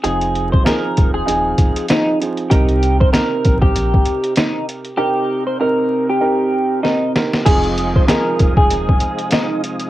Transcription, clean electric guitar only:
X:1
M:4/4
L:1/16
Q:"Swing 16ths" 1/4=97
K:Fm
V:1 name="Clean electric guitar"
A3 c B3 A4- A E2 z2 | G3 c B3 G4- G E2 z2 | G3 c B3 G4- G E2 z2 | A3 c B3 A4- A E2 z2 |]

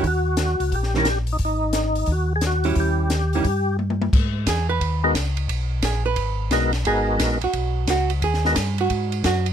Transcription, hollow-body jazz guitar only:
X:1
M:4/4
L:1/8
Q:"Swing" 1/4=176
K:G#m
V:1 name="Hollow-body jazz guitar"
z4 z [D,=G,CE] z2 | z6 z [=G,CE]- | [=G,CE]2 z [D,G,CE] z4 | z2 G B3 z2 |
z2 G B3 z2 | G3 F3 F z | G3 F3 F z |]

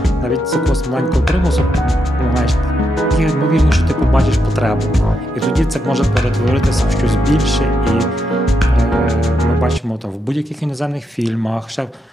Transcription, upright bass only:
X:1
M:4/4
L:1/16
Q:"Swing 16ths" 1/4=98
K:C#dor
V:1 name="Upright bass" clef=bass
C,, z6 C,,4 C,,4- C,,- | C,,3 z4 C,, E,, z B,,, G,,,4- G,,, | G,,, z6 G,,,4 G,,,4- G,,,- | G,,,3 z4 G,,, B,,, z D,,6 |]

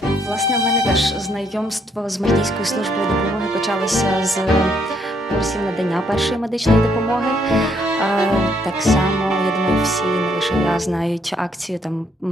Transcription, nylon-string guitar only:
X:1
M:4/4
L:1/8
Q:1/4=109
K:G
V:1 name="Nylon-string guitar"
[D,G,B,G] z2 [D,G,B,G] z4 | [K:Gm] [D,F,B,DG] z2 [D,F,B,DG] z2 [D,F,B,DG] z | [E,G,DG] z2 [E,G,DG] z2 [E,G,DG] z | [=E,A,^C=E] z2 [E,A,CE] z2 [E,A,CE] z |
[D,A,D^F] z2 [D,A,DF] z2 [D,A,DF] z |]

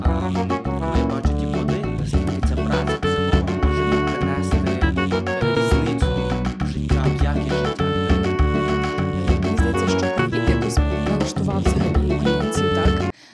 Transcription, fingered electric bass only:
X:1
M:4/4
L:1/8
Q:1/4=202
K:D
V:1 name="Fingered electric bass" clef=bass
F,,4 C,,2 ^A,,2 | D,,4 A,,,2 F,,2 | D,,4 F,, F,, F,,2 | D,,4 F,, F,, F,,2 |
F,,4 ^A,, A,, A,,2 | B,,,4 D,, D,, D,,2 | D,,4 F,, F,, F,,2 | D,,4 F,, F,, F,,2 |
F,,4 ^A,, A,, A,,2 | D,,4 F,, F,, F,,2 | D,,4 F,, F,, F,,2 |]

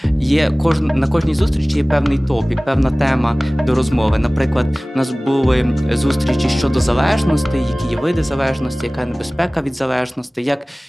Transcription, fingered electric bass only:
X:1
M:4/4
L:1/16
Q:"Swing 16ths" 1/4=89
K:Dm
V:1 name="Fingered electric bass" clef=bass
D,,6- D,, D,,4- D,, C,,2 A,,, z | D,,6- D,, D,,4- D,, z4 | D,,6- D,, D,,4- D,, C,,2 A,,, z | D,,6- D,, D,,4- D,, A,,,2 F,,2 |]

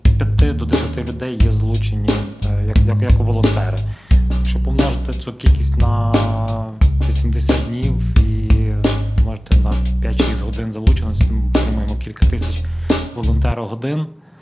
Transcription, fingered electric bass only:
X:1
M:4/4
L:1/8
Q:"Swing 16ths" 1/4=89
K:G#m
V:1 name="Fingered electric bass" clef=bass
G,,, D,,3 G,,,3 =G,,, | G,, G,,,3 B,,,4 | C,, G,,,3 C,,3 A,,, | G,,, G,,,3 B,,,4 |
E,,, B,,,3 E,,,3 C,, |]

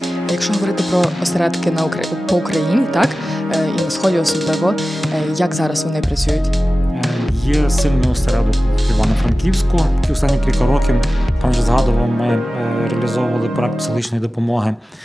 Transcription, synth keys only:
X:1
M:4/4
L:1/8
Q:1/4=120
K:Ebmix
V:1 name="Synth keys"
[F,Ff]3 F, f F F, f | e2 E,2 E E, e E- | E3 E, e E E, e | f2 F,2 F F, f F- |
F3 F, f F F, f | e2 E,2 E E, e E- | E3 E, e E E, e |]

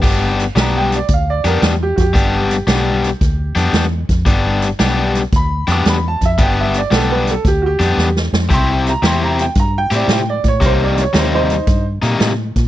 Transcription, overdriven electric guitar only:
X:1
M:4/4
L:1/8
Q:"Swing" 1/4=113
K:Gmix
V:1 name="Overdriven electric guitar"
[G,B,DG] z [G,B,DG] z2 [G,B,DG] z2 | [G,B,DG] z [G,B,DG] z2 [G,B,DG] z2 | [G,B,DG] z [G,B,DG] z2 [G,B,DG] z2 | [G,B,DG] z [G,B,DG] z2 [G,B,DG] z2 |
[C,CEG] z [C,CEG] z2 [C,CEG] z2 | [C,G,_B,_E] z [C,G,B,E] z2 [C,G,B,E] z2 |]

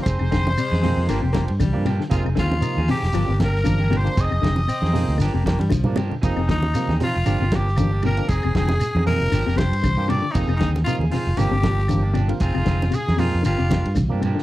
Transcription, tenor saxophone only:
X:1
M:4/4
L:1/8
Q:"Swing 16ths" 1/4=117
K:Fdor
V:1 name="Tenor saxophone"
c6 z2 | F F2 G2 B2 c | e4 z4 | E E2 F2 G2 B |
A A2 B2 c2 d | E E F F G3 z | F2 A F F2 z2 |]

